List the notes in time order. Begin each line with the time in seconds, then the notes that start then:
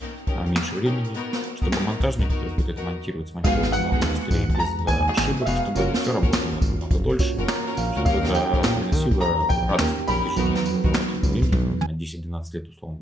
0.17 closed hi-hat
0.27 C#4 D#4 G4 A#4, kick, closed hi-hat
0.46 closed hi-hat
0.56 snare, clap
0.75 closed hi-hat
0.85 C#4 D#4 G4 A#4, closed hi-hat
1.04 closed hi-hat
1.13 B3 D#4 F#4 A#4, closed hi-hat
1.33 snare, closed hi-hat
1.43 closed hi-hat
1.61 B3 D#4 F#4 A#4, kick, closed hi-hat
1.71 B3 D#4 F#4 A#4, snare, clap
1.91 closed hi-hat
2.00 kick, closed hi-hat
2.19 B3 D#4 F#4 A#4, kick, closed hi-hat
2.29 B3 D#4 F#4 A#4, kick, closed hi-hat
2.48 closed hi-hat
2.58 kick, closed hi-hat
2.76 B3 D#4 F#4 A#4, closed hi-hat
3.44 G#1 G#3 B3 D#4 F#4 G#4 B4 F5, kick, crash, tambourine
3.63 snare, closed hi-hat
3.72 F#5, closed hi-hat, tambourine
3.92 B3 D#4 F#4 G#4, kick, closed hi-hat
4.01 D#2, snare, clap, tambourine
4.21 closed hi-hat
4.31 G#2, kick, closed hi-hat, tambourine
4.50 kick, closed hi-hat
4.55 A5
4.59 A#5, closed hi-hat
4.78 D#2, closed hi-hat
4.87 D#2 G#5, kick, closed hi-hat, tambourine
5.07 B3 D#4 F#4 G#4, closed hi-hat
5.17 G#1, snare, clap, tambourine
5.37 closed hi-hat
5.41 E5
5.46 F1 B3 D#4 F#4 G#4 F5, open hi-hat, tambourine
5.66 closed hi-hat
5.75 F#1 A#3 C#4 F4 F#4 A#4 C#5, closed hi-hat, tambourine
5.94 snare, closed hi-hat
6.04 closed hi-hat, tambourine
6.22 A#1 C#4 F4 F#4 A#4, kick, closed hi-hat
6.33 snare, clap, tambourine
6.52 G#1, closed hi-hat
6.62 G#1, kick, closed hi-hat, tambourine
6.81 closed hi-hat
6.91 F#1, kick, closed hi-hat
7.09 closed hi-hat
7.19 A#3 C#4 F4 F#4 C#5, kick, closed hi-hat, tambourine
7.38 F1 C#4 F4 F#4 A#4, closed hi-hat
7.48 A#5, snare, clap, tambourine
7.67 C#4 F4 F#4 A#4, closed hi-hat
7.77 A#1 F5, open hi-hat, tambourine
7.96 D2 C#4 F4 F#4 A#4, closed hi-hat
8.05 D#2 A#3 C#4 D#4 G4 A#4 C#5 F5, kick, closed hi-hat, tambourine
8.24 snare, closed hi-hat
8.35 G5, closed hi-hat, tambourine
8.53 C#4 D#4 G4 A#4, kick, closed hi-hat
8.63 A#2, snare, clap, tambourine
8.83 closed hi-hat
8.92 D#3, kick, closed hi-hat, tambourine
9.11 kick, closed hi-hat
9.21 A#5, closed hi-hat
9.40 A#1, closed hi-hat
9.49 A#1 G5, kick, closed hi-hat, tambourine
9.69 C#4 D#4 G4 A#4, closed hi-hat
9.79 D#2 A#3 C#4 D#4 G4 A#4, snare, clap, tambourine
9.98 closed hi-hat
10.07 A#1 C#4 D#4 G4 A#4 B5, open hi-hat, tambourine
10.27 closed hi-hat
10.36 B1 F#3 B3 D#4 F#4 A#4 B4, closed hi-hat, tambourine
10.55 snare, closed hi-hat
10.65 closed hi-hat, tambourine
10.84 D#2 B3 D#4 F#4 A#4, kick, closed hi-hat
10.94 snare, clap, tambourine
11.13 C#2, closed hi-hat
11.23 C#2, kick, open hi-hat, tambourine
11.42 kick, closed hi-hat
11.52 B1, kick, high tom
11.81 G#5, mid tom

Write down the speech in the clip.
а, меньше времени, чтобы монтажник, который будет это монтировать, смонтировать намного быстрее, без а, ошибок, чтобы это все работало намного дольше, чтобы это приносило радость на протяжении нужного тебе времени, там, не знаю, 10-12 лет условно